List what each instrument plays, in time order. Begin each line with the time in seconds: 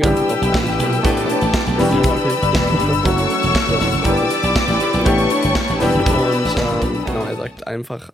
0.02 slap bass G1, grand piano E3 G3 B3 D4 G4, clean electric guitar E4 G4, string section G4 B4 G5 E6, kick, closed hi-hat
0.06 clean electric guitar B4
0.17 closed hi-hat
0.29 muted clean electric guitar stroke, closed hi-hat
0.42 slap bass B1, clean electric guitar E4 G4 B4, closed hi-hat
0.54 slap bass A1, muted clean electric guitar stroke, kick, snare
0.67 clean electric guitar E4 G4 B4, closed hi-hat
0.80 slap bass B1, clean electric guitar E4 G4 B4, closed hi-hat
0.93 muted clean electric guitar stroke, closed hi-hat
1.03 slap bass A2, grand piano E3 A3 B3 D4 G4, string section A4 A5 D6, kick, closed hi-hat
1.17 clean electric guitar D4 G4 B4, closed hi-hat
1.29 clean electric guitar D4 G4 C#5, closed hi-hat
1.41 slap bass A1, muted clean electric guitar stroke, closed hi-hat
1.54 muted clean electric guitar stroke, kick, snare
1.66 slap bass B1, clean electric guitar G4 B4, closed hi-hat
1.71 clean electric guitar D4
1.77 slap bass E1, grand piano E3 G3 B3 D4 G4, clean electric guitar D4, string section B4 D5 B5 E6, snare, open hi-hat
1.82 clean electric guitar G4 B4
1.91 slap bass F#1, muted clean electric guitar stroke, closed hi-hat
2.03 slap bass E1, clean electric guitar D4 G4 B4, kick, closed hi-hat
2.17 closed hi-hat
2.30 muted clean electric guitar stroke, closed hi-hat
2.42 slap bass G1, clean electric guitar D4 G4 B4, closed hi-hat
2.55 slap bass E1, muted clean electric guitar stroke, kick, snare
2.67 clean electric guitar D4 G4 B4, closed hi-hat
2.79 slap bass G1, clean electric guitar D4 G4 B4, closed hi-hat
2.92 muted clean electric guitar stroke, closed hi-hat
3.03 slap bass F#1, grand piano E3 F#3 A3 C#4 F#4, string section A4 C#5 F#5 C#6, muted clean electric guitar stroke, kick, closed hi-hat
3.17 clean electric guitar C#4 E4 A4, closed hi-hat
3.29 clean electric guitar C#4 E4 B4, closed hi-hat
3.43 slap bass E1, muted clean electric guitar stroke, closed hi-hat
3.55 kick, snare
3.68 slap bass F#1, clean electric guitar C#4 E4 A4, closed hi-hat
3.80 slap bass E1, clean electric guitar C#4 E4 A4, snare, open hi-hat
3.92 slap bass F#1, muted clean electric guitar stroke, closed hi-hat
4.02 slap bass G1, grand piano E3 G3 A#3 D4 G4, clean electric guitar E4, string section D5 G5 D6, kick, closed hi-hat
4.07 grand piano B3, clean electric guitar G4 B4, string section B4
4.17 closed hi-hat
4.30 muted clean electric guitar stroke, closed hi-hat
4.43 slap bass B1, clean electric guitar E4 G4 B4, closed hi-hat
4.56 kick, snare
4.68 slap bass A1, clean electric guitar E4 G4 B4, closed hi-hat
4.80 clean electric guitar E4 G4 B4, closed hi-hat
4.93 slap bass B1, muted clean electric guitar stroke, closed hi-hat
5.05 slap bass A1, grand piano E3 A3 B3 D4 G4, string section C#5 A5 C#6, kick, closed hi-hat
5.18 clean electric guitar D4 G4 B4, closed hi-hat
5.30 clean electric guitar D4 G4 C#5, closed hi-hat
5.42 slap bass G1, muted clean electric guitar stroke, closed hi-hat
5.55 muted clean electric guitar stroke, kick, snare
5.68 slap bass A1, clean electric guitar D4 G4 B4, closed hi-hat
5.80 slap bass E1, grand piano E3 G3 B3 D4 G4, clean electric guitar D4 G4, string section B4 D5 B5 E6, snare, open hi-hat
5.84 clean electric guitar B4
5.92 slap bass F#1, muted clean electric guitar stroke, closed hi-hat
6.06 slap bass E1, clean electric guitar D4 G4 B4, kick, closed hi-hat
6.19 closed hi-hat
6.32 muted clean electric guitar stroke, closed hi-hat
6.44 slap bass A1, clean electric guitar D4 G4 B4, closed hi-hat
6.57 slap bass G1, muted clean electric guitar stroke, kick, snare
6.69 clean electric guitar D4 G4 B4, closed hi-hat
6.82 slap bass B1, clean electric guitar D4 G4 B4, kick, closed hi-hat
6.95 muted clean electric guitar stroke, closed hi-hat
7.05 slap bass B2, grand piano D#3 A3 B3 C#4 F#4, string section A4 C#5 A5 D#6, kick, closed hi-hat
7.20 clean electric guitar C#4 D#4 A4, closed hi-hat
7.32 clean electric guitar C#4 D#4 B4, closed hi-hat
7.45 slap bass B1, muted clean electric guitar stroke, closed hi-hat
7.57 kick, snare
7.70 slap bass D2, clean electric guitar C#4 D#4 A4, closed hi-hat
7.83 slap bass G1, clean electric guitar C#4 D#4 A4, snare, open hi-hat
7.95 slap bass A1, muted clean electric guitar stroke, closed hi-hat